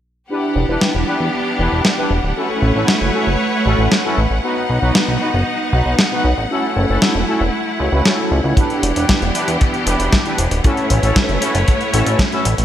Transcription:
0.30 string section E3 B3 D4 G4 F#5, analog polysynth D4 E4 G4 B4
0.56 analog synth bass E1
0.69 analog synth bass E1, analog polysynth D4 E4 G4 B4
0.81 snare
0.95 analog synth bass E1
1.07 analog polysynth D4 E4 G4 B4
1.20 analog synth bass E2
1.59 analog synth bass E1, analog polysynth D4 E4 G4 B4
1.72 analog synth bass E1
1.85 snare
1.97 analog polysynth D4 E4 G4 B4
2.11 analog synth bass E1
2.23 analog synth bass D1
2.36 string section A3 E4 B4 C#5, analog polysynth C#4 E4 F#4 A4
2.62 analog synth bass A1
2.75 analog synth bass A1, analog polysynth C#4 E4 F#4 A4
2.88 snare
3.01 analog synth bass F#1
3.14 analog polysynth C#4 E4 F#4 A4
3.27 analog synth bass F#1
3.66 analog synth bass A1, analog polysynth C#4 E4 F#4 A4
3.79 analog synth bass A1
3.92 snare
4.04 analog polysynth C#4 E4 F#4 A4
4.17 analog synth bass A1
4.30 analog synth bass A1
4.43 string section B3 D#4, analog polysynth B3 D#4 F#4 B4
4.69 analog synth bass B1
4.82 analog synth bass B1, analog polysynth B3 D#4 F#4 B4
4.95 snare
5.08 analog synth bass B1
5.21 analog polysynth B3 D#4 F#4 B4
5.34 analog synth bass F#1
5.73 analog synth bass B1, analog polysynth B3 D#4 F#4 B4
5.86 analog synth bass B1
5.99 snare
6.11 analog polysynth B3 D#4 F#4 B4
6.24 analog synth bass B1
6.37 analog synth bass A1
6.50 string section A3 E4, analog polysynth C#4 E4 F#4 A4
6.76 analog synth bass F#1
6.89 analog synth bass F#1, analog polysynth C#4 E4 F#4 A4
7.02 snare
7.15 analog synth bass E1
7.28 analog polysynth C#4 E4 F#4 A4
7.41 analog synth bass E1
7.80 analog synth bass C#2, analog polysynth C#4 E4 F#4 C#5
7.92 analog synth bass C#2, analog polysynth C#4 E4 F#4 B4
8.05 analog polysynth C#4 E4 F#4 A4, snare
8.31 analog synth bass C#2
8.44 analog synth bass C#2, analog polysynth C#4 E4 F#4 C#5
8.57 string section E3 B3 D4 G4, analog polysynth D4 E4 G4 B4, kick, closed hi-hat
8.70 closed hi-hat
8.83 analog synth bass E1, closed hi-hat
8.96 analog synth bass E1, analog polysynth D4 E4 G4 B4, closed hi-hat
9.09 kick, snare, closed hi-hat
9.22 analog synth bass E1, closed hi-hat
9.35 analog polysynth D4 E4 G4 B4, closed hi-hat
9.48 analog synth bass E2, closed hi-hat
9.61 kick, closed hi-hat
9.74 closed hi-hat
9.86 analog synth bass E1, analog polysynth D4 E4 G4 B4, closed hi-hat
10.00 analog synth bass E1, closed hi-hat
10.13 kick, snare, closed hi-hat
10.25 analog polysynth D4 E4 G4 B4, closed hi-hat
10.38 analog synth bass E1, closed hi-hat
10.51 analog synth bass D1, closed hi-hat
10.64 string section A3 E4 B4 C#5, analog polysynth C#4 E4 F#4 A4, kick, closed hi-hat
10.77 closed hi-hat
10.90 analog synth bass A1, kick, closed hi-hat
11.03 analog synth bass A1, analog polysynth C#4 E4 F#4 A4, closed hi-hat
11.16 kick, snare, closed hi-hat
11.29 analog synth bass F#1, closed hi-hat
11.42 analog polysynth C#4 E4 F#4 A4, closed hi-hat
11.55 analog synth bass F#1, closed hi-hat
11.68 kick, closed hi-hat
11.81 closed hi-hat
11.94 analog synth bass A1, analog polysynth C#4 E4 F#4 A4, closed hi-hat
12.06 analog synth bass A1, closed hi-hat
12.19 kick, snare, closed hi-hat
12.32 analog polysynth C#4 E4 F#4 A4, closed hi-hat
12.45 analog synth bass A1, closed hi-hat
12.58 analog synth bass A1, closed hi-hat

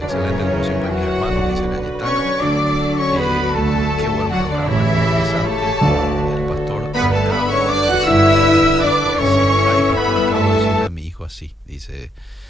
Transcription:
Already playing: harp B2 F#3 D4 F#4 B4, french horn section D3, flute D5, clarinet D5
0.09 double bass section F#2, harp F#2, cello section C#3, french horn section C#3, bassoon E3, violin section C#4 C#5, trumpet section C#4, viola section A#4, clarinet A#4, flute C#5
0.30 harp E4
0.47 harp F#4, viola section A#4
0.69 harp A#4
0.82 violin section G5
0.88 french horn section F#3, cello section F#3, trumpet section F#4, harp F#4, violin section F#4 F#5, viola section C#5, flute F#5
1.09 harp C#3
1.25 double bass section B1, harp B2, bassoon D3, clarinet F#4, viola section D5
1.45 harp D4
1.64 harp F#4, viola section B4
1.84 harp B4
2.02 french horn section C#4, cello section C#4, harp F#4, violin section C#5 C#6, trumpet section C#5, flute C#6
2.23 harp F#3
2.40 double bass section D2, bassoon D3, harp D3, cello section D4, french horn section D4, clarinet F#4, viola section A4, violin section D5 D6, trumpet section D5, flute D6
2.79 harp F#4
2.97 cello section C#4, french horn section C#4, harp A4, trumpet section C#5, violin section C#5 C#6, flute C#6
3.16 cello section B3, viola section F#4, harp F#4, trumpet section B4, violin section B4 B5, flute B5
3.20 french horn section B3
3.37 harp A3
3.52 double bass section D2, harp D3, cello section A3, french horn section A3, trumpet section A4, violin section A4 A5, flute A5
3.73 harp D4
3.92 harp F#4, viola section A4
4.12 harp A4
4.29 cello section F#3, french horn section F#3, trumpet section F#4, violin section F#4 F#5, harp F#4, viola section D5, flute F#5
4.48 cello section D3, french horn section D3, harp A3, trumpet section D4, violin section D4 D5, flute D5
4.67 double bass section A1, harp A2, bassoon C#3, cello section E3, french horn section E3, trumpet section E4, violin section E4 E5, clarinet G4, viola section C#5, flute E5
4.86 harp C#4
5.04 harp G4, viola section A4
5.38 violin section B5
5.44 french horn section A3, cello section A3, harp G4, violin section A4 A5, trumpet section A4, viola section C#5, flute A5
5.65 harp E3
5.81 double bass section D2, timpani D3, bassoon D3, harp D3, clarinet F#4, viola section D5
6.01 harp D4
6.19 viola section F#4, harp F#4
6.40 harp A4
6.58 harp F#4, viola section A4
6.77 harp A3
6.93 double bass section G2, harp G2, bassoon D3, cello section B3, french horn section B3, clarinet B4, viola section B4, trumpet section B4, violin section B4 B5, flute B5
7.12 cello section A3, french horn section A3, harp D4, trumpet section A4, violin section A4 A5, flute A5
7.30 cello section B3, french horn section B3, harp G4, trumpet section B4, violin section B4 B5, viola section E5, flute B5
7.50 cello section C#4, french horn section C#4, harp B4, trumpet section C#5, violin section C#5 C#6, flute C#6
7.68 cello section D4, french horn section D4, trumpet section D5, viola section D5, violin section D5 D6, flute D6
7.87 harp D3, cello section F#4, french horn section F#4, trumpet section F#5, violin section F#5 F#6, flute F#6
8.05 double bass section G2, harp G2, cello section E4, french horn section E4, viola section C#5, trumpet section E5, violin section E5 E6, flute E6
8.25 harp D4
8.42 harp G4, viola section B4
8.81 cello section D4, french horn section D4, harp G4, trumpet section D5, violin section D5 D6, flute D6
9.03 harp D3
9.18 double bass section G2, harp G2, bassoon E3, cello section C#4, french horn section C#4, clarinet A4, violin section C#5 C#6, trumpet section C#5, viola section C#5, flute C#6
9.39 harp E4
9.57 harp G3, viola section E5
9.77 harp A4
9.95 french horn section B3, cello section B3, trumpet section B4, violin section B4 B5, flute B5
10.15 harp G3
10.33 harp G2, double bass section G2, french horn section A3, cello section A3, violin section A4 A5, trumpet section A4, flute A5
10.52 harp E4
10.71 harp G3

